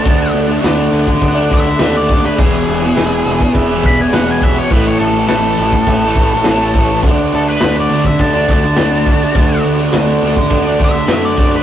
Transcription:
<<
  \new Staff \with { instrumentName = "Lead electric guitar" } { \time 4/4 \key d \lydian \tempo 4 = 103 a''8 r2 e''8 e''16 d''8 b'16 | gis'2 r8 b''16 gis''16 fis''16 gis''16 e''16 cis''16 | b'16 cis''16 a'8 a'2. | r8 a'16 b'8 d''8 e''16 a''8 a''4.~ |
a''8 r2 e''8 e''16 d''8 b'16 | }
  \new Staff \with { instrumentName = "Transistor combo organ" } { \time 4/4 \key d \lydian <a' d'' fis''>4 <a' d'' fis''>4 <a' d'' fis''>4 <a' d'' fis''>4 | <gis' b' e''>4 <gis' b' e''>4 <gis' b' e''>4 <gis' b' fis''>4 | <e' a' cis''>4 <e' a' b'>4 <e' a' b'>4 <e' a' cis''>4 | <fis' a' d''>4 <fis' a' d''>4 <fis' a' d''>4 <fis' a' d''>4 |
<fis' a' d''>4 <fis' a' d''>4 <fis' a' d''>4 <fis' a' d''>4 | }
  \new Staff \with { instrumentName = "Distorted electric guitar" } { \time 4/4 \key d \lydian <d a d'>8. <a d'>16 <d a d'>8 <d a d'>8. <a d'>16 <d a d'>8 <d a d'>8 <d a d'>8 | <e, b, e>8. <b, e>16 <e, b, e>8 <e, b, e>8. <b, e>16 <e, b, e>8 <e, b, e>8 <e, b, e>8 | <a, e a>8. <e a>16 <a, e a>8 <a, e a>8. <e a>16 <a, e a>8 <a, e a>8 <a, e a>8 | <d a d'>8. <a d'>16 <d a d'>8 <d a d'>8. <a d'>16 <d a d'>8 <d a d'>8 <d a d'>8 |
<d a d'>8. <a d'>16 <d a d'>8 <d a d'>8. <a d'>16 <d a d'>8 <d a d'>8 <d a d'>8 | }
  \new Staff \with { instrumentName = "Picked electric bass" } { \clef bass \time 4/4 \key d \lydian d,8 d,8 d,8 d,8 d,8 d,8 dis,4 | e,,8 e,,8 e,,8 e,,8 e,,8 e,,8 e,,4 | a,,8 a,,8 a,,8 a,,8 a,,8 a,,8 a,,4 | d,8 d,8 d,8 d,8 d,8 d,8 d,4 |
d,8 d,8 d,8 d,8 d,8 d,8 fis,4 | }
  \new DrumStaff \with { instrumentName = "Drums" } \drummode { \time 4/4 <cymc bd>8 cymc8 <cymc sn>8 cymc16 bd16 <cymc bd>8 <cymc bd>8 <cymc sn>8 <cymc bd>8 | <cymc bd>8 cymc8 <cymc sn>8 cymc16 bd16 <cymc bd>8 <cymc bd>8 <cymc sn>8 <cymc bd>8 | <cymc bd>8 cymc8 <cymc sn>8 cymc16 bd16 <cymc bd>8 <cymc bd>8 <cymc sn>8 <cymc bd>8 | <cymc bd>8 cymc8 <cymc sn>8 cymc16 bd16 <cymc bd>8 <cymc bd>8 <cymc sn>8 <cymc bd>8 |
<cymc bd>8 cymc8 <cymc sn>8 cymc16 bd16 <cymc bd>8 <cymc bd>8 <cymc sn>8 <cymc bd>8 | }
>>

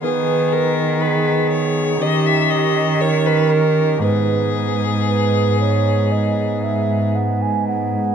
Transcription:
<<
  \new Staff \with { instrumentName = "Flute" } { \time 4/4 \key gis \minor \tempo 4 = 58 b'8 r8 gis'4 g'4 ais'4 | b'4 b'8 cis''8 dis''8 e''8 fis''16 gis''16 fis''8 | }
  \new Staff \with { instrumentName = "Violin" } { \time 4/4 \key gis \minor gis'8 ais'8 b'8 cis''8 dis''16 e''16 dis''8 cis''16 b'16 ais'8 | gis'2. r4 | }
  \new Staff \with { instrumentName = "Pipe organ" } { \time 4/4 \key gis \minor <dis b dis' gis'>2 <dis cis' dis' g'>2 | <gis, gis b dis' gis'>1 | }
  \new Staff \with { instrumentName = "Cello" } { \clef bass \time 4/4 \key gis \minor dis2 dis2 | gis,1 | }
>>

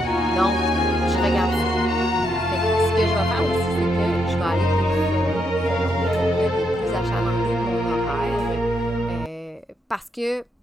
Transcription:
<<
  \new Staff \with { instrumentName = "Violin section" } { \time 3/4 \key bes \minor \tempo 4 = 78 aes''4. bes''8 c'''8 bes''8 | a''4 c'''4 r4 | c''8 des''8 ees''8 f''8 ees''8 c''8 | c''4 bes'4 r4 | }
  \new Staff \with { instrumentName = "Viola section" } { \time 3/4 \key bes \minor f'8 ees'8 f'8 ges'4. | f'8 a'8 f'8 a'8 f'4 | ees'4 bes'4 a'4 | f'4 f'8 aes'8 bes'4 | }
  \new Staff \with { instrumentName = "Violin section" } { \time 3/4 \key bes \minor << { ges'4 aes'4 ges'4 | f'2 a'4 | bes'4 bes'4 a'4 | bes'2~ bes'8. r16 | } \\ { ees'8 des'8 c'4 bes4 | a4 a8 c'8 c'4 | ees'4 des'4 c'4 | bes2~ bes8. r16 | } >> }
  \new Staff \with { instrumentName = "Cello section" } { \clef bass \time 3/4 \key bes \minor ees,2. | f,2. | ges,4 f,2 | bes,2~ bes,8. r16 | }
  \new Staff \with { instrumentName = "Double bass section" } { \clef bass \time 3/4 \key bes \minor ees,2. | f,,2. | ges,,4 f,,2 | bes,,2~ bes,,8. r16 | }
>>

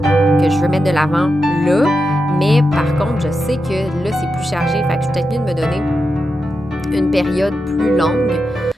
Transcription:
<<
  \new Staff \with { instrumentName = "Harp" } { \time 3/4 \key g \major \tempo 4 = 63 << { <g'' a''>4. a''8 b''4 | e''4. fis''8 g''4 | e''4 d''8 a'8 b'16 d''16 c''16 d''16 | } \\ { <g' b' d''>2 <d'' g''>4 | <g' c''>2 <c'' e''>4 | a'4 <fis' a'>8 fis'8 fis'16 b'16 a'16 b'16 | } >> }
  \new Staff \with { instrumentName = "Harp" } { \clef bass \time 3/4 \key g \major <g,, g, g>16 d16 g16 b16 d'16 g'16 d'16 b16 g16 d16 g16 d16 | <e,, e,>16 c16 e16 g16 c'16 e'16 c'16 g16 e16 c16 e16 c16 | d,16 a,16 fis16 a16 d'16 a16 fis16 d'16 a16 a,16 fis16 a,16 | }
>>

